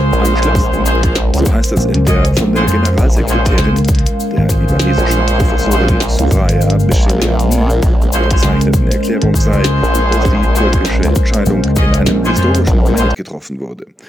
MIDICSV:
0, 0, Header, 1, 6, 480
1, 0, Start_track
1, 0, Key_signature, -5, "minor"
1, 0, Tempo, 606061
1, 438, Time_signature, 4, 2, 24, 8
1, 10412, End_track
2, 0, Start_track
2, 0, Title_t, "Analog synth pad"
2, 0, Program_c, 0, 89
2, 0, Note_on_c, 0, 56, 83
2, 0, Note_on_c, 0, 61, 74
2, 0, Note_on_c, 0, 70, 75
2, 0, Note_on_c, 0, 72, 91
2, 2356, Note_off_c, 0, 72, 0
2, 2360, Note_on_c, 0, 77, 94
2, 6193, Note_on_c, 0, 72, 91
2, 6196, Note_off_c, 0, 77, 0
2, 10032, Note_off_c, 0, 72, 0
2, 10043, Note_on_c, 0, 75, 92
2, 10412, Note_off_c, 0, 56, 0
2, 10412, Note_off_c, 0, 61, 0
2, 10412, Note_off_c, 0, 70, 0
2, 10412, Note_off_c, 0, 75, 0
2, 10412, End_track
3, 0, Start_track
3, 0, Title_t, "Horn section"
3, 0, Program_c, 1, 61
3, 0, Note_on_c, 1, 61, 95
3, 0, Note_on_c, 1, 65, 86
3, 0, Note_on_c, 1, 68, 88
3, 0, Note_on_c, 1, 72, 107
3, 654, Note_off_c, 1, 65, 0
3, 654, Note_off_c, 1, 68, 0
3, 655, Note_off_c, 1, 61, 0
3, 655, Note_off_c, 1, 72, 0
3, 675, Note_on_c, 1, 72, 113
3, 676, Note_on_c, 1, 65, 91
3, 676, Note_on_c, 1, 68, 92
3, 677, Note_on_c, 1, 61, 96
3, 798, Note_off_c, 1, 72, 0
3, 799, Note_off_c, 1, 61, 0
3, 799, Note_off_c, 1, 65, 0
3, 799, Note_off_c, 1, 68, 0
3, 820, Note_on_c, 1, 65, 79
3, 821, Note_on_c, 1, 61, 88
3, 821, Note_on_c, 1, 68, 78
3, 821, Note_on_c, 1, 72, 96
3, 934, Note_off_c, 1, 65, 0
3, 935, Note_off_c, 1, 61, 0
3, 935, Note_off_c, 1, 68, 0
3, 935, Note_off_c, 1, 72, 0
3, 1637, Note_on_c, 1, 61, 93
3, 1637, Note_on_c, 1, 65, 89
3, 1637, Note_on_c, 1, 68, 86
3, 1638, Note_on_c, 1, 75, 109
3, 1792, Note_off_c, 1, 61, 0
3, 1792, Note_off_c, 1, 65, 0
3, 1792, Note_off_c, 1, 68, 0
3, 1793, Note_off_c, 1, 75, 0
3, 2025, Note_on_c, 1, 61, 100
3, 2025, Note_on_c, 1, 68, 88
3, 2025, Note_on_c, 1, 72, 110
3, 2026, Note_on_c, 1, 65, 92
3, 2105, Note_off_c, 1, 61, 0
3, 2105, Note_off_c, 1, 65, 0
3, 2105, Note_off_c, 1, 68, 0
3, 2105, Note_off_c, 1, 72, 0
3, 2119, Note_on_c, 1, 65, 74
3, 2120, Note_on_c, 1, 68, 72
3, 2121, Note_on_c, 1, 61, 79
3, 2122, Note_on_c, 1, 72, 89
3, 2273, Note_off_c, 1, 65, 0
3, 2274, Note_off_c, 1, 61, 0
3, 2274, Note_off_c, 1, 68, 0
3, 2274, Note_off_c, 1, 72, 0
3, 2600, Note_on_c, 1, 65, 84
3, 2601, Note_on_c, 1, 61, 90
3, 2602, Note_on_c, 1, 68, 83
3, 2602, Note_on_c, 1, 72, 98
3, 2721, Note_off_c, 1, 61, 0
3, 2721, Note_off_c, 1, 65, 0
3, 2721, Note_off_c, 1, 68, 0
3, 2722, Note_off_c, 1, 72, 0
3, 2746, Note_on_c, 1, 61, 94
3, 2746, Note_on_c, 1, 68, 85
3, 2746, Note_on_c, 1, 72, 103
3, 2747, Note_on_c, 1, 65, 86
3, 2953, Note_off_c, 1, 61, 0
3, 2953, Note_off_c, 1, 68, 0
3, 2953, Note_off_c, 1, 72, 0
3, 2954, Note_off_c, 1, 65, 0
3, 3559, Note_on_c, 1, 61, 97
3, 3559, Note_on_c, 1, 65, 91
3, 3559, Note_on_c, 1, 68, 88
3, 3559, Note_on_c, 1, 72, 105
3, 4495, Note_off_c, 1, 61, 0
3, 4495, Note_off_c, 1, 65, 0
3, 4495, Note_off_c, 1, 68, 0
3, 4495, Note_off_c, 1, 72, 0
3, 4519, Note_on_c, 1, 61, 100
3, 4521, Note_on_c, 1, 65, 90
3, 4521, Note_on_c, 1, 68, 91
3, 4521, Note_on_c, 1, 72, 110
3, 4640, Note_off_c, 1, 61, 0
3, 4641, Note_off_c, 1, 65, 0
3, 4641, Note_off_c, 1, 68, 0
3, 4641, Note_off_c, 1, 72, 0
3, 4663, Note_on_c, 1, 61, 84
3, 4663, Note_on_c, 1, 65, 79
3, 4663, Note_on_c, 1, 72, 95
3, 4664, Note_on_c, 1, 68, 78
3, 4775, Note_off_c, 1, 61, 0
3, 4776, Note_off_c, 1, 65, 0
3, 4776, Note_off_c, 1, 68, 0
3, 4776, Note_off_c, 1, 72, 0
3, 6439, Note_on_c, 1, 61, 90
3, 6439, Note_on_c, 1, 72, 99
3, 6440, Note_on_c, 1, 65, 84
3, 6441, Note_on_c, 1, 68, 85
3, 6560, Note_off_c, 1, 61, 0
3, 6560, Note_off_c, 1, 72, 0
3, 6561, Note_off_c, 1, 65, 0
3, 6561, Note_off_c, 1, 68, 0
3, 6584, Note_on_c, 1, 65, 85
3, 6584, Note_on_c, 1, 68, 85
3, 6584, Note_on_c, 1, 72, 101
3, 6585, Note_on_c, 1, 61, 92
3, 6792, Note_off_c, 1, 61, 0
3, 6792, Note_off_c, 1, 65, 0
3, 6792, Note_off_c, 1, 68, 0
3, 6792, Note_off_c, 1, 72, 0
3, 7399, Note_on_c, 1, 61, 95
3, 7399, Note_on_c, 1, 65, 89
3, 7400, Note_on_c, 1, 68, 87
3, 7400, Note_on_c, 1, 72, 104
3, 8335, Note_off_c, 1, 61, 0
3, 8335, Note_off_c, 1, 65, 0
3, 8336, Note_off_c, 1, 68, 0
3, 8336, Note_off_c, 1, 72, 0
3, 8356, Note_on_c, 1, 65, 91
3, 8357, Note_on_c, 1, 68, 90
3, 8357, Note_on_c, 1, 72, 108
3, 8358, Note_on_c, 1, 61, 97
3, 8478, Note_off_c, 1, 65, 0
3, 8479, Note_off_c, 1, 61, 0
3, 8479, Note_off_c, 1, 68, 0
3, 8479, Note_off_c, 1, 72, 0
3, 8500, Note_on_c, 1, 68, 79
3, 8501, Note_on_c, 1, 61, 85
3, 8501, Note_on_c, 1, 72, 97
3, 8502, Note_on_c, 1, 65, 81
3, 8614, Note_off_c, 1, 68, 0
3, 8615, Note_off_c, 1, 61, 0
3, 8615, Note_off_c, 1, 65, 0
3, 8615, Note_off_c, 1, 72, 0
3, 9317, Note_on_c, 1, 65, 86
3, 9317, Note_on_c, 1, 68, 89
3, 9317, Note_on_c, 1, 75, 109
3, 9318, Note_on_c, 1, 61, 96
3, 9472, Note_off_c, 1, 61, 0
3, 9472, Note_off_c, 1, 65, 0
3, 9472, Note_off_c, 1, 68, 0
3, 9472, Note_off_c, 1, 75, 0
3, 9701, Note_on_c, 1, 72, 113
3, 9702, Note_on_c, 1, 61, 100
3, 9703, Note_on_c, 1, 65, 90
3, 9703, Note_on_c, 1, 68, 93
3, 9783, Note_off_c, 1, 72, 0
3, 9784, Note_off_c, 1, 61, 0
3, 9784, Note_off_c, 1, 65, 0
3, 9784, Note_off_c, 1, 68, 0
3, 9798, Note_on_c, 1, 61, 79
3, 9798, Note_on_c, 1, 65, 73
3, 9798, Note_on_c, 1, 72, 87
3, 9799, Note_on_c, 1, 68, 73
3, 9952, Note_off_c, 1, 65, 0
3, 9953, Note_off_c, 1, 61, 0
3, 9953, Note_off_c, 1, 68, 0
3, 9953, Note_off_c, 1, 72, 0
3, 10277, Note_on_c, 1, 65, 86
3, 10278, Note_on_c, 1, 68, 82
3, 10279, Note_on_c, 1, 72, 101
3, 10280, Note_on_c, 1, 61, 90
3, 10399, Note_off_c, 1, 65, 0
3, 10400, Note_off_c, 1, 61, 0
3, 10400, Note_off_c, 1, 68, 0
3, 10400, Note_off_c, 1, 72, 0
3, 10412, End_track
4, 0, Start_track
4, 0, Title_t, "Slap bass"
4, 0, Program_c, 2, 36
4, 1398, Note_on_c, 2, 34, 98
4, 1518, Note_off_c, 2, 34, 0
4, 1540, Note_on_c, 2, 37, 100
4, 1862, Note_off_c, 2, 37, 0
4, 1879, Note_on_c, 2, 34, 94
4, 2103, Note_off_c, 2, 34, 0
4, 2117, Note_on_c, 2, 41, 93
4, 2342, Note_off_c, 2, 41, 0
4, 2837, Note_on_c, 2, 37, 94
4, 3198, Note_off_c, 2, 37, 0
4, 3462, Note_on_c, 2, 32, 102
4, 3679, Note_off_c, 2, 32, 0
4, 3703, Note_on_c, 2, 37, 97
4, 3919, Note_off_c, 2, 37, 0
4, 4998, Note_on_c, 2, 32, 94
4, 5462, Note_off_c, 2, 32, 0
4, 6682, Note_on_c, 2, 37, 95
4, 7040, Note_off_c, 2, 37, 0
4, 7305, Note_on_c, 2, 32, 97
4, 7520, Note_off_c, 2, 32, 0
4, 7541, Note_on_c, 2, 37, 94
4, 7758, Note_off_c, 2, 37, 0
4, 9078, Note_on_c, 2, 34, 101
4, 9198, Note_off_c, 2, 34, 0
4, 9223, Note_on_c, 2, 37, 99
4, 9543, Note_off_c, 2, 37, 0
4, 9563, Note_on_c, 2, 34, 97
4, 9785, Note_off_c, 2, 34, 0
4, 9799, Note_on_c, 2, 41, 96
4, 10023, Note_off_c, 2, 41, 0
4, 10412, End_track
5, 0, Start_track
5, 0, Title_t, "Wobble bass"
5, 0, Program_c, 3, 39
5, 102, Note_on_c, 3, 34, 93
5, 558, Note_off_c, 3, 34, 0
5, 581, Note_on_c, 3, 34, 100
5, 1038, Note_off_c, 3, 34, 0
5, 1059, Note_on_c, 3, 37, 94
5, 1141, Note_off_c, 3, 37, 0
5, 2357, Note_on_c, 3, 34, 97
5, 2822, Note_off_c, 3, 34, 0
5, 3942, Note_on_c, 3, 34, 95
5, 4398, Note_off_c, 3, 34, 0
5, 4423, Note_on_c, 3, 34, 101
5, 4879, Note_off_c, 3, 34, 0
5, 4902, Note_on_c, 3, 37, 92
5, 4982, Note_off_c, 3, 37, 0
5, 5476, Note_on_c, 3, 34, 94
5, 6182, Note_off_c, 3, 34, 0
5, 6199, Note_on_c, 3, 34, 100
5, 6663, Note_off_c, 3, 34, 0
5, 7783, Note_on_c, 3, 34, 96
5, 8239, Note_off_c, 3, 34, 0
5, 8261, Note_on_c, 3, 34, 103
5, 8718, Note_off_c, 3, 34, 0
5, 8742, Note_on_c, 3, 37, 95
5, 8823, Note_off_c, 3, 37, 0
5, 10037, Note_on_c, 3, 34, 98
5, 10412, Note_off_c, 3, 34, 0
5, 10412, End_track
6, 0, Start_track
6, 0, Title_t, "Drums"
6, 102, Note_on_c, 9, 69, 34
6, 181, Note_off_c, 9, 69, 0
6, 197, Note_on_c, 9, 69, 92
6, 277, Note_off_c, 9, 69, 0
6, 339, Note_on_c, 9, 42, 68
6, 343, Note_on_c, 9, 69, 38
6, 418, Note_off_c, 9, 42, 0
6, 422, Note_off_c, 9, 69, 0
6, 436, Note_on_c, 9, 36, 124
6, 441, Note_on_c, 9, 69, 51
6, 516, Note_off_c, 9, 36, 0
6, 520, Note_off_c, 9, 69, 0
6, 580, Note_on_c, 9, 69, 37
6, 659, Note_off_c, 9, 69, 0
6, 679, Note_on_c, 9, 69, 110
6, 758, Note_off_c, 9, 69, 0
6, 817, Note_on_c, 9, 42, 69
6, 820, Note_on_c, 9, 36, 109
6, 825, Note_on_c, 9, 69, 37
6, 896, Note_off_c, 9, 42, 0
6, 899, Note_off_c, 9, 36, 0
6, 905, Note_off_c, 9, 69, 0
6, 914, Note_on_c, 9, 38, 123
6, 915, Note_on_c, 9, 69, 53
6, 993, Note_off_c, 9, 38, 0
6, 994, Note_off_c, 9, 69, 0
6, 1059, Note_on_c, 9, 42, 54
6, 1063, Note_on_c, 9, 69, 42
6, 1138, Note_off_c, 9, 42, 0
6, 1142, Note_off_c, 9, 69, 0
6, 1153, Note_on_c, 9, 69, 98
6, 1157, Note_on_c, 9, 36, 110
6, 1232, Note_off_c, 9, 69, 0
6, 1236, Note_off_c, 9, 36, 0
6, 1298, Note_on_c, 9, 42, 72
6, 1304, Note_on_c, 9, 69, 46
6, 1377, Note_off_c, 9, 42, 0
6, 1384, Note_off_c, 9, 69, 0
6, 1398, Note_on_c, 9, 69, 58
6, 1477, Note_off_c, 9, 69, 0
6, 1539, Note_on_c, 9, 42, 56
6, 1618, Note_off_c, 9, 42, 0
6, 1636, Note_on_c, 9, 37, 54
6, 1637, Note_on_c, 9, 36, 109
6, 1642, Note_on_c, 9, 69, 98
6, 1715, Note_off_c, 9, 37, 0
6, 1716, Note_off_c, 9, 36, 0
6, 1721, Note_off_c, 9, 69, 0
6, 1780, Note_on_c, 9, 42, 69
6, 1785, Note_on_c, 9, 69, 39
6, 1859, Note_off_c, 9, 42, 0
6, 1864, Note_off_c, 9, 69, 0
6, 1874, Note_on_c, 9, 38, 121
6, 1880, Note_on_c, 9, 69, 59
6, 1953, Note_off_c, 9, 38, 0
6, 1959, Note_off_c, 9, 69, 0
6, 2027, Note_on_c, 9, 69, 37
6, 2106, Note_off_c, 9, 69, 0
6, 2116, Note_on_c, 9, 37, 55
6, 2123, Note_on_c, 9, 69, 94
6, 2195, Note_off_c, 9, 37, 0
6, 2202, Note_off_c, 9, 69, 0
6, 2259, Note_on_c, 9, 69, 41
6, 2260, Note_on_c, 9, 42, 69
6, 2338, Note_off_c, 9, 69, 0
6, 2339, Note_off_c, 9, 42, 0
6, 2358, Note_on_c, 9, 36, 127
6, 2365, Note_on_c, 9, 69, 53
6, 2437, Note_off_c, 9, 36, 0
6, 2444, Note_off_c, 9, 69, 0
6, 2503, Note_on_c, 9, 69, 36
6, 2583, Note_off_c, 9, 69, 0
6, 2599, Note_on_c, 9, 69, 100
6, 2678, Note_off_c, 9, 69, 0
6, 2740, Note_on_c, 9, 36, 109
6, 2740, Note_on_c, 9, 42, 67
6, 2740, Note_on_c, 9, 69, 40
6, 2819, Note_off_c, 9, 69, 0
6, 2820, Note_off_c, 9, 36, 0
6, 2820, Note_off_c, 9, 42, 0
6, 2835, Note_on_c, 9, 38, 127
6, 2836, Note_on_c, 9, 69, 49
6, 2914, Note_off_c, 9, 38, 0
6, 2915, Note_off_c, 9, 69, 0
6, 2980, Note_on_c, 9, 37, 36
6, 2980, Note_on_c, 9, 42, 24
6, 2983, Note_on_c, 9, 69, 40
6, 2998, Note_off_c, 9, 42, 0
6, 2998, Note_on_c, 9, 42, 29
6, 3046, Note_off_c, 9, 42, 0
6, 3046, Note_on_c, 9, 42, 32
6, 3059, Note_off_c, 9, 37, 0
6, 3062, Note_off_c, 9, 69, 0
6, 3074, Note_on_c, 9, 69, 101
6, 3077, Note_off_c, 9, 42, 0
6, 3077, Note_on_c, 9, 36, 115
6, 3077, Note_on_c, 9, 42, 37
6, 3126, Note_off_c, 9, 42, 0
6, 3126, Note_on_c, 9, 42, 43
6, 3154, Note_off_c, 9, 69, 0
6, 3157, Note_off_c, 9, 36, 0
6, 3157, Note_off_c, 9, 42, 0
6, 3157, Note_on_c, 9, 42, 45
6, 3216, Note_on_c, 9, 69, 40
6, 3219, Note_off_c, 9, 42, 0
6, 3219, Note_on_c, 9, 42, 68
6, 3295, Note_off_c, 9, 69, 0
6, 3299, Note_off_c, 9, 42, 0
6, 3326, Note_on_c, 9, 69, 53
6, 3405, Note_off_c, 9, 69, 0
6, 3462, Note_on_c, 9, 37, 36
6, 3541, Note_off_c, 9, 37, 0
6, 3557, Note_on_c, 9, 36, 65
6, 3560, Note_on_c, 9, 69, 106
6, 3637, Note_off_c, 9, 36, 0
6, 3639, Note_off_c, 9, 69, 0
6, 3709, Note_on_c, 9, 69, 43
6, 3788, Note_off_c, 9, 69, 0
6, 3797, Note_on_c, 9, 38, 125
6, 3797, Note_on_c, 9, 42, 68
6, 3809, Note_on_c, 9, 69, 50
6, 3876, Note_off_c, 9, 38, 0
6, 3876, Note_off_c, 9, 42, 0
6, 3888, Note_off_c, 9, 69, 0
6, 3950, Note_on_c, 9, 69, 36
6, 4029, Note_off_c, 9, 69, 0
6, 4048, Note_on_c, 9, 69, 94
6, 4127, Note_off_c, 9, 69, 0
6, 4180, Note_on_c, 9, 42, 69
6, 4185, Note_on_c, 9, 69, 38
6, 4259, Note_off_c, 9, 42, 0
6, 4264, Note_off_c, 9, 69, 0
6, 4276, Note_on_c, 9, 69, 53
6, 4278, Note_on_c, 9, 36, 125
6, 4355, Note_off_c, 9, 69, 0
6, 4357, Note_off_c, 9, 36, 0
6, 4424, Note_on_c, 9, 69, 41
6, 4504, Note_off_c, 9, 69, 0
6, 4525, Note_on_c, 9, 69, 100
6, 4604, Note_off_c, 9, 69, 0
6, 4660, Note_on_c, 9, 42, 68
6, 4661, Note_on_c, 9, 36, 107
6, 4663, Note_on_c, 9, 69, 38
6, 4739, Note_off_c, 9, 42, 0
6, 4740, Note_off_c, 9, 36, 0
6, 4742, Note_off_c, 9, 69, 0
6, 4755, Note_on_c, 9, 38, 126
6, 4766, Note_on_c, 9, 69, 54
6, 4834, Note_off_c, 9, 38, 0
6, 4845, Note_off_c, 9, 69, 0
6, 4901, Note_on_c, 9, 42, 52
6, 4903, Note_on_c, 9, 69, 39
6, 4980, Note_off_c, 9, 42, 0
6, 4982, Note_off_c, 9, 69, 0
6, 4998, Note_on_c, 9, 36, 109
6, 5004, Note_on_c, 9, 69, 90
6, 5077, Note_off_c, 9, 36, 0
6, 5084, Note_off_c, 9, 69, 0
6, 5140, Note_on_c, 9, 42, 67
6, 5149, Note_on_c, 9, 69, 38
6, 5219, Note_off_c, 9, 42, 0
6, 5228, Note_off_c, 9, 69, 0
6, 5237, Note_on_c, 9, 69, 57
6, 5307, Note_on_c, 9, 42, 52
6, 5316, Note_off_c, 9, 69, 0
6, 5382, Note_on_c, 9, 69, 36
6, 5386, Note_off_c, 9, 42, 0
6, 5461, Note_off_c, 9, 69, 0
6, 5476, Note_on_c, 9, 37, 50
6, 5477, Note_on_c, 9, 36, 109
6, 5477, Note_on_c, 9, 69, 91
6, 5555, Note_off_c, 9, 37, 0
6, 5556, Note_off_c, 9, 69, 0
6, 5557, Note_off_c, 9, 36, 0
6, 5619, Note_on_c, 9, 42, 63
6, 5621, Note_on_c, 9, 69, 38
6, 5698, Note_off_c, 9, 42, 0
6, 5700, Note_off_c, 9, 69, 0
6, 5715, Note_on_c, 9, 38, 122
6, 5717, Note_on_c, 9, 69, 53
6, 5794, Note_off_c, 9, 38, 0
6, 5796, Note_off_c, 9, 69, 0
6, 5856, Note_on_c, 9, 42, 37
6, 5860, Note_on_c, 9, 69, 38
6, 5936, Note_off_c, 9, 42, 0
6, 5940, Note_off_c, 9, 69, 0
6, 5952, Note_on_c, 9, 69, 90
6, 5956, Note_on_c, 9, 37, 23
6, 5979, Note_off_c, 9, 37, 0
6, 5979, Note_on_c, 9, 37, 27
6, 6003, Note_off_c, 9, 37, 0
6, 6003, Note_on_c, 9, 37, 32
6, 6026, Note_off_c, 9, 37, 0
6, 6026, Note_on_c, 9, 37, 35
6, 6031, Note_off_c, 9, 69, 0
6, 6035, Note_off_c, 9, 37, 0
6, 6035, Note_on_c, 9, 37, 40
6, 6073, Note_off_c, 9, 37, 0
6, 6073, Note_on_c, 9, 37, 44
6, 6097, Note_on_c, 9, 69, 42
6, 6152, Note_off_c, 9, 37, 0
6, 6176, Note_off_c, 9, 69, 0
6, 6197, Note_on_c, 9, 69, 50
6, 6198, Note_on_c, 9, 36, 121
6, 6276, Note_off_c, 9, 69, 0
6, 6277, Note_off_c, 9, 36, 0
6, 6349, Note_on_c, 9, 69, 35
6, 6428, Note_off_c, 9, 69, 0
6, 6435, Note_on_c, 9, 69, 99
6, 6514, Note_off_c, 9, 69, 0
6, 6578, Note_on_c, 9, 42, 67
6, 6578, Note_on_c, 9, 69, 42
6, 6581, Note_on_c, 9, 36, 108
6, 6657, Note_off_c, 9, 42, 0
6, 6657, Note_off_c, 9, 69, 0
6, 6660, Note_off_c, 9, 36, 0
6, 6673, Note_on_c, 9, 38, 123
6, 6679, Note_on_c, 9, 69, 56
6, 6753, Note_off_c, 9, 38, 0
6, 6759, Note_off_c, 9, 69, 0
6, 6820, Note_on_c, 9, 69, 37
6, 6821, Note_on_c, 9, 37, 34
6, 6821, Note_on_c, 9, 42, 51
6, 6899, Note_off_c, 9, 69, 0
6, 6900, Note_off_c, 9, 37, 0
6, 6900, Note_off_c, 9, 42, 0
6, 6917, Note_on_c, 9, 69, 88
6, 6918, Note_on_c, 9, 36, 110
6, 6997, Note_off_c, 9, 36, 0
6, 6997, Note_off_c, 9, 69, 0
6, 7061, Note_on_c, 9, 42, 63
6, 7062, Note_on_c, 9, 69, 44
6, 7140, Note_off_c, 9, 42, 0
6, 7141, Note_off_c, 9, 69, 0
6, 7163, Note_on_c, 9, 69, 48
6, 7242, Note_off_c, 9, 69, 0
6, 7299, Note_on_c, 9, 37, 36
6, 7299, Note_on_c, 9, 42, 53
6, 7378, Note_off_c, 9, 37, 0
6, 7378, Note_off_c, 9, 42, 0
6, 7398, Note_on_c, 9, 36, 59
6, 7409, Note_on_c, 9, 69, 101
6, 7477, Note_off_c, 9, 36, 0
6, 7489, Note_off_c, 9, 69, 0
6, 7547, Note_on_c, 9, 69, 39
6, 7627, Note_off_c, 9, 69, 0
6, 7637, Note_on_c, 9, 38, 118
6, 7637, Note_on_c, 9, 42, 64
6, 7644, Note_on_c, 9, 69, 49
6, 7716, Note_off_c, 9, 38, 0
6, 7716, Note_off_c, 9, 42, 0
6, 7723, Note_off_c, 9, 69, 0
6, 7792, Note_on_c, 9, 69, 33
6, 7871, Note_off_c, 9, 69, 0
6, 7878, Note_on_c, 9, 69, 98
6, 7957, Note_off_c, 9, 69, 0
6, 8018, Note_on_c, 9, 42, 63
6, 8026, Note_on_c, 9, 69, 43
6, 8097, Note_off_c, 9, 42, 0
6, 8105, Note_off_c, 9, 69, 0
6, 8118, Note_on_c, 9, 36, 118
6, 8123, Note_on_c, 9, 69, 48
6, 8198, Note_off_c, 9, 36, 0
6, 8202, Note_off_c, 9, 69, 0
6, 8260, Note_on_c, 9, 69, 33
6, 8339, Note_off_c, 9, 69, 0
6, 8360, Note_on_c, 9, 69, 98
6, 8439, Note_off_c, 9, 69, 0
6, 8498, Note_on_c, 9, 42, 66
6, 8499, Note_on_c, 9, 69, 36
6, 8501, Note_on_c, 9, 36, 103
6, 8577, Note_off_c, 9, 42, 0
6, 8578, Note_off_c, 9, 69, 0
6, 8580, Note_off_c, 9, 36, 0
6, 8592, Note_on_c, 9, 38, 119
6, 8600, Note_on_c, 9, 69, 50
6, 8671, Note_off_c, 9, 38, 0
6, 8679, Note_off_c, 9, 69, 0
6, 8737, Note_on_c, 9, 42, 50
6, 8748, Note_on_c, 9, 69, 37
6, 8816, Note_off_c, 9, 42, 0
6, 8827, Note_off_c, 9, 69, 0
6, 8833, Note_on_c, 9, 69, 92
6, 8838, Note_on_c, 9, 36, 105
6, 8913, Note_off_c, 9, 69, 0
6, 8917, Note_off_c, 9, 36, 0
6, 8978, Note_on_c, 9, 42, 64
6, 8980, Note_on_c, 9, 69, 41
6, 9057, Note_off_c, 9, 42, 0
6, 9059, Note_off_c, 9, 69, 0
6, 9074, Note_on_c, 9, 69, 57
6, 9153, Note_off_c, 9, 69, 0
6, 9216, Note_on_c, 9, 42, 51
6, 9296, Note_off_c, 9, 42, 0
6, 9314, Note_on_c, 9, 69, 88
6, 9318, Note_on_c, 9, 36, 103
6, 9393, Note_off_c, 9, 69, 0
6, 9397, Note_off_c, 9, 36, 0
6, 9456, Note_on_c, 9, 42, 61
6, 9458, Note_on_c, 9, 69, 43
6, 9535, Note_off_c, 9, 42, 0
6, 9537, Note_off_c, 9, 69, 0
6, 9554, Note_on_c, 9, 38, 113
6, 9554, Note_on_c, 9, 69, 52
6, 9633, Note_off_c, 9, 38, 0
6, 9634, Note_off_c, 9, 69, 0
6, 9700, Note_on_c, 9, 69, 36
6, 9780, Note_off_c, 9, 69, 0
6, 9793, Note_on_c, 9, 37, 54
6, 9794, Note_on_c, 9, 69, 84
6, 9872, Note_off_c, 9, 37, 0
6, 9873, Note_off_c, 9, 69, 0
6, 9937, Note_on_c, 9, 42, 62
6, 9940, Note_on_c, 9, 69, 38
6, 10016, Note_off_c, 9, 42, 0
6, 10020, Note_off_c, 9, 69, 0
6, 10034, Note_on_c, 9, 69, 51
6, 10037, Note_on_c, 9, 36, 115
6, 10113, Note_off_c, 9, 69, 0
6, 10116, Note_off_c, 9, 36, 0
6, 10183, Note_on_c, 9, 69, 35
6, 10262, Note_off_c, 9, 69, 0
6, 10274, Note_on_c, 9, 69, 82
6, 10353, Note_off_c, 9, 69, 0
6, 10412, End_track
0, 0, End_of_file